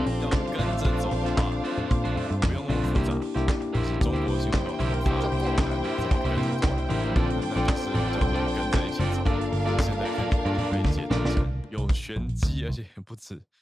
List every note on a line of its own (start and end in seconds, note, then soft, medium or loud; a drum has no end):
0.00 0.85 C4 medium
0.00 2.97 C#4 medium
0.00 0.85 D4 medium
0.00 2.92 D4 medium
0.00 0.86 F4 medium
0.00 2.96 G4 medium
0.00 0.86 A4 loud
0.00 2.92 C5 medium
0.00 2.92 F5 medium
0.06 0.28 A#1 medium
0.06 muted clean electric guitar stroke soft
0.06 open hi-hat medium
0.20 muted clean electric guitar stroke soft
0.20 closed hi-hat medium
0.32 kick loud
0.32 snare loud
0.32 clap medium
0.32 high conga medium
0.46 muted clean electric guitar stroke medium
0.46 closed hi-hat soft
0.58 0.81 A1 loud
0.58 0.79 A3 medium
0.58 0.72 D4 medium
0.58 0.72 F4 medium
0.58 0.71 C5 loud
0.58 open hi-hat medium
0.58 high conga medium
0.72 muted clean electric guitar stroke soft
0.72 closed hi-hat medium
0.85 1.07 A#1 loud
0.85 1.06 A3 medium
0.85 1.18 C4 medium
0.85 1.18 D4 medium
0.85 0.99 D4 medium
0.85 1.19 F4 medium
0.85 0.99 F4 medium
0.85 1.19 A4 medium
0.85 0.98 C5 medium
0.85 kick loud
0.85 closed hi-hat medium
0.85 muted conga medium
0.99 muted clean electric guitar stroke medium
0.99 closed hi-hat soft
1.11 1.34 A#1 loud
1.11 muted clean electric guitar stroke soft
1.11 open hi-hat medium
1.11 muted conga soft
1.25 1.36 A3 soft
1.25 2.12 C4 medium
1.25 2.12 D4 medium
1.25 1.37 D4 soft
1.25 1.37 F4 medium
1.25 2.12 F4 medium
1.25 2.13 A4 loud
1.25 1.37 C5 medium
1.25 snare soft
1.25 closed hi-hat soft
1.37 1.60 A#1 medium
1.37 muted clean electric guitar stroke soft
1.37 kick loud
1.37 snare loud
1.37 clap loud
1.37 high conga medium
1.52 muted clean electric guitar stroke soft
1.52 closed hi-hat soft
1.64 1.78 A3 medium
1.64 1.77 D4 medium
1.64 1.77 F4 loud
1.64 1.76 C5 loud
1.64 open hi-hat medium
1.78 1.89 A3 medium
1.78 1.89 D4 medium
1.78 1.90 F4 medium
1.78 1.90 C5 medium
1.78 closed hi-hat soft
1.78 low conga medium
1.90 2.02 A#2 loud
1.90 muted clean electric guitar stroke soft
1.90 kick loud
1.90 closed hi-hat medium
1.90 muted conga medium
2.04 2.15 A#1 medium
2.04 2.15 A3 medium
2.04 2.15 D4 medium
2.04 2.16 F4 medium
2.04 2.16 C5 loud
2.04 closed hi-hat soft
2.16 2.33 A3 medium
2.16 2.30 D4 medium
2.16 2.29 F4 medium
2.16 2.29 C5 medium
2.16 open hi-hat medium
2.16 low conga medium
2.30 2.41 G2 medium
2.30 muted clean electric guitar stroke soft
2.30 closed hi-hat medium
2.42 2.55 F2 loud
2.42 muted clean electric guitar stroke soft
2.42 kick loud
2.42 snare medium
2.42 clap medium
2.42 high conga medium
2.56 muted clean electric guitar stroke medium
2.56 closed hi-hat soft
2.68 2.81 A#1 loud
2.68 2.83 A3 medium
2.68 2.91 C4 medium
2.68 2.91 D4 medium
2.68 2.82 D4 loud
2.68 2.82 F4 loud
2.68 2.92 F4 medium
2.68 2.92 A4 medium
2.68 2.81 C5 medium
2.68 open hi-hat medium
2.68 high conga medium
2.82 2.94 B1 loud
2.82 2.94 A3 medium
2.82 2.95 D4 medium
2.82 2.95 F4 medium
2.82 2.95 C5 medium
2.82 closed hi-hat soft
2.95 3.18 C2 loud
2.95 3.28 A#3 medium
2.95 3.16 A#3 medium
2.95 3.28 D4 medium
2.95 3.29 E4 medium
2.95 3.08 E4 medium
2.95 3.29 G4 loud
2.95 3.08 G4 loud
2.95 3.07 C5 loud
2.95 kick loud
2.95 closed hi-hat medium
2.95 muted conga medium
3.08 muted clean electric guitar stroke soft
3.08 closed hi-hat medium
3.21 muted clean electric guitar stroke soft
3.21 open hi-hat medium
3.21 muted conga soft
3.35 3.46 C2 medium
3.35 3.90 A#3 medium
3.35 3.46 A#3 soft
3.35 3.90 D4 medium
3.35 3.46 E4 soft
3.35 3.90 E4 medium
3.35 3.47 G4 medium
3.35 3.91 G4 loud
3.35 3.47 C5 medium
3.35 snare soft
3.35 closed hi-hat soft
3.47 muted clean electric guitar stroke medium
3.47 kick loud
3.47 snare loud
3.47 clap medium
3.47 high conga medium
3.61 muted clean electric guitar stroke soft
3.61 closed hi-hat soft
3.73 3.97 A#1 medium
3.73 3.87 A#3 loud
3.73 3.86 E4 loud
3.73 3.86 G4 medium
3.73 3.85 C5 loud
3.73 open hi-hat medium
3.73 low conga medium
3.86 3.98 A#3 medium
3.86 3.99 E4 medium
3.86 3.99 G4 medium
3.86 3.99 C5 medium
3.86 closed hi-hat soft
4.00 4.23 D2 loud
4.00 4.88 A#3 medium
4.00 4.88 D4 medium
4.00 4.89 E4 medium
4.00 7.12 E4 medium
4.00 4.89 G4 loud
4.00 7.12 C5 medium
4.00 7.12 G5 medium
4.00 muted clean electric guitar stroke soft
4.00 kick loud
4.00 closed hi-hat medium
4.00 muted conga medium
4.00 low conga medium
4.13 4.25 A#3 medium
4.13 4.26 E4 medium
4.13 4.26 G4 medium
4.13 4.26 C5 medium
4.13 closed hi-hat soft
4.26 4.49 C2 medium
4.26 muted clean electric guitar stroke soft
4.26 open hi-hat medium
4.40 muted clean electric guitar stroke soft
4.40 closed hi-hat medium
4.53 kick loud
4.53 snare loud
4.53 clap medium
4.53 high conga medium
4.67 muted clean electric guitar stroke medium
4.67 closed hi-hat soft
4.79 5.02 B1 medium
4.79 5.00 A#3 medium
4.79 4.93 E4 loud
4.79 4.93 G4 loud
4.79 4.92 C5 loud
4.79 open hi-hat medium
4.79 high conga medium
4.93 muted clean electric guitar stroke medium
4.93 closed hi-hat medium
5.05 5.28 C2 loud
5.05 5.38 A#3 medium
5.05 5.27 A#3 loud
5.05 5.39 D4 medium
5.05 5.39 E4 medium
5.05 5.20 E4 loud
5.05 5.39 G4 loud
5.05 5.19 G4 loud
5.05 5.18 C5 loud
5.05 kick loud
5.05 closed hi-hat medium
5.05 muted conga medium
5.19 muted clean electric guitar stroke soft
5.19 closed hi-hat medium
5.32 5.54 C2 medium
5.32 muted clean electric guitar stroke soft
5.32 open hi-hat medium
5.45 6.32 A#3 medium
5.45 5.57 A#3 soft
5.45 6.33 D4 medium
5.45 5.57 E4 soft
5.45 6.33 E4 medium
5.45 5.58 G4 medium
5.45 6.33 G4 loud
5.45 5.58 C5 medium
5.45 closed hi-hat soft
5.58 5.80 C2 medium
5.58 muted clean electric guitar stroke medium
5.58 kick loud
5.58 snare loud
5.58 clap medium
5.58 high conga medium
5.71 muted clean electric guitar stroke soft
5.71 closed hi-hat soft
5.84 5.98 A#3 loud
5.84 5.98 E4 loud
5.84 5.97 G4 loud
5.84 5.96 C5 loud
5.84 open hi-hat medium
5.98 6.10 A#3 medium
5.98 6.10 E4 medium
5.98 6.10 G4 medium
5.98 6.11 C5 medium
5.98 closed hi-hat soft
5.98 low conga medium
6.11 muted clean electric guitar stroke soft
6.11 kick loud
6.11 closed hi-hat medium
6.11 muted conga medium
6.24 6.35 C2 loud
6.24 6.36 A#3 medium
6.24 6.36 E4 medium
6.24 6.37 G4 medium
6.24 6.37 C5 medium
6.24 closed hi-hat soft
6.37 6.59 C3 loud
6.37 6.54 A#3 medium
6.37 6.51 E4 medium
6.37 6.50 G4 medium
6.37 6.50 C5 medium
6.37 open hi-hat medium
6.37 low conga medium
6.51 muted clean electric guitar stroke soft
6.51 closed hi-hat medium
6.63 6.86 C2 loud
6.63 muted clean electric guitar stroke soft
6.63 kick loud
6.63 snare loud
6.63 clap medium
6.63 high conga medium
6.77 muted clean electric guitar stroke soft
6.77 closed hi-hat soft
6.89 7.12 A1 medium
6.89 7.04 A#3 loud
6.89 7.12 A#3 medium
6.89 7.12 D4 medium
6.89 7.03 E4 loud
6.89 7.12 E4 medium
6.89 7.03 G4 loud
6.89 7.12 A#4 medium
6.89 7.02 C5 loud
6.89 open hi-hat medium
6.89 high conga medium
7.03 7.15 A#3 medium
7.03 7.16 E4 medium
7.03 7.16 G4 medium
7.03 7.17 C5 medium
7.03 closed hi-hat soft
7.15 7.38 A#1 loud
7.15 7.37 C4 medium
7.15 7.49 C4 loud
7.15 7.49 D4 medium
7.15 9.23 D4 medium
7.15 7.30 F4 medium
7.15 7.50 F4 medium
7.15 7.29 A4 loud
7.15 7.50 A4 loud
7.15 9.23 C5 medium
7.15 7.29 D5 loud
7.15 9.23 G5 loud
7.15 kick loud
7.15 closed hi-hat soft
7.15 muted conga medium
7.30 muted clean electric guitar stroke medium
7.30 closed hi-hat soft
7.42 muted clean electric guitar stroke soft
7.42 open hi-hat medium
7.42 muted conga soft
7.56 7.66 A#1 loud
7.56 8.10 C4 loud
7.56 7.67 C4 soft
7.56 8.11 D4 medium
7.56 7.67 F4 soft
7.56 8.11 F4 medium
7.56 7.67 A4 medium
7.56 8.11 A4 loud
7.56 7.68 D5 medium
7.56 snare soft
7.56 closed hi-hat soft
7.68 muted clean electric guitar stroke soft
7.68 kick loud
7.68 snare loud
7.68 clap loud
7.68 high conga medium
7.82 muted clean electric guitar stroke soft
7.82 closed hi-hat soft
7.94 8.17 A1 loud
7.94 8.08 C4 medium
7.94 8.08 F4 medium
7.94 8.07 A4 medium
7.94 8.07 D5 loud
7.94 open hi-hat medium
7.94 low conga medium
8.08 8.19 C4 medium
8.08 8.19 F4 medium
8.08 8.20 A4 medium
8.08 8.20 D5 medium
8.08 closed hi-hat soft
8.20 8.47 C2 loud
8.20 9.08 C4 medium
8.20 9.09 D4 medium
8.20 9.09 F4 medium
8.20 9.09 A4 medium
8.20 muted clean electric guitar stroke soft
8.20 kick loud
8.20 closed hi-hat medium
8.20 muted conga medium
8.20 low conga medium
8.34 8.45 C4 medium
8.34 8.46 F4 medium
8.34 8.46 A4 medium
8.34 8.46 D5 medium
8.34 closed hi-hat soft
8.46 8.69 A#1 medium
8.46 muted clean electric guitar stroke soft
8.46 open hi-hat medium
8.60 muted clean electric guitar stroke soft
8.60 closed hi-hat medium
8.73 kick loud
8.73 snare loud
8.73 clap medium
8.73 high conga medium
8.87 muted clean electric guitar stroke soft
8.87 closed hi-hat soft
8.99 9.26 F#1 medium
8.99 9.21 C4 loud
8.99 9.14 F4 loud
8.99 9.13 A4 loud
8.99 9.12 D5 loud
8.99 open hi-hat medium
8.99 high conga medium
9.14 muted clean electric guitar stroke soft
9.14 closed hi-hat soft
9.25 9.48 G1 loud
9.25 9.59 A#3 medium
9.25 9.47 D4 medium
9.25 9.59 D4 medium
9.25 11.33 D4 medium
9.25 9.39 F4 medium
9.25 9.60 F4 medium
9.25 9.60 A4 loud
9.25 9.39 A#4 medium
9.25 11.33 A#4 medium
9.25 9.38 D5 loud
9.25 11.33 F5 loud
9.25 kick loud
9.25 closed hi-hat medium
9.25 muted conga medium
9.39 muted clean electric guitar stroke soft
9.39 closed hi-hat medium
9.52 9.75 G1 loud
9.52 muted clean electric guitar stroke soft
9.52 open hi-hat medium
9.65 10.53 A#3 medium
9.65 10.54 D4 medium
9.65 9.77 D4 soft
9.65 9.78 F4 medium
9.65 10.54 F4 medium
9.65 10.54 A4 loud
9.65 9.78 A#4 medium
9.65 9.78 D5 medium
9.65 snare soft
9.65 closed hi-hat soft
9.78 10.01 G1 medium
9.78 muted clean electric guitar stroke soft
9.78 kick loud
9.78 snare loud
9.78 clap loud
9.78 high conga medium
9.92 muted clean electric guitar stroke medium
9.92 closed hi-hat soft
10.04 10.18 D4 medium
10.04 10.18 F4 medium
10.04 10.17 A#4 medium
10.04 10.17 D5 medium
10.04 open hi-hat medium
10.18 10.29 D4 medium
10.18 10.30 F4 medium
10.18 10.30 A#4 medium
10.18 10.30 D5 medium
10.18 closed hi-hat soft
10.18 low conga medium
10.30 muted clean electric guitar stroke soft
10.30 kick loud
10.30 closed hi-hat medium
10.30 muted conga medium
10.45 10.56 G2 loud
10.45 10.56 D4 medium
10.45 10.56 F4 medium
10.45 10.57 A#4 medium
10.45 10.58 D5 medium
10.45 closed hi-hat soft
10.57 10.74 D4 medium
10.57 10.72 F4 medium
10.57 10.71 A#4 medium
10.57 10.70 D5 medium
10.57 open hi-hat medium
10.57 low conga medium
10.72 10.82 G2 medium
10.72 muted clean electric guitar stroke soft
10.72 closed hi-hat medium
10.84 10.96 D2 medium
10.84 muted clean electric guitar stroke soft
10.84 kick loud
10.84 snare medium
10.84 high conga medium
10.98 muted clean electric guitar stroke medium
11.10 11.22 A#1 medium
11.10 11.32 A#3 medium
11.10 11.25 D4 medium
11.10 11.33 D4 medium
11.10 11.24 F4 loud
11.10 11.33 F4 medium
11.10 11.33 A4 medium
11.10 11.24 A#4 medium
11.10 11.23 D5 medium
11.10 snare loud
11.10 high conga medium
11.24 11.35 B1 medium
11.24 11.41 D4 medium
11.24 11.41 F4 medium
11.24 11.40 A#4 medium
11.24 11.40 D5 medium
11.24 snare medium
11.37 11.59 C2 medium
11.37 kick medium
11.37 closed hi-hat soft
11.37 muted conga medium
11.64 muted conga soft
11.78 11.88 C2 medium
11.78 closed hi-hat soft
11.89 kick loud
11.89 closed hi-hat medium
11.89 high conga medium
12.16 12.38 A#1 medium
12.16 low conga medium
12.29 closed hi-hat soft
12.43 12.65 D2 medium
12.43 kick loud
12.43 closed hi-hat medium
12.43 muted conga soft
12.43 low conga medium
12.69 12.77 C2 medium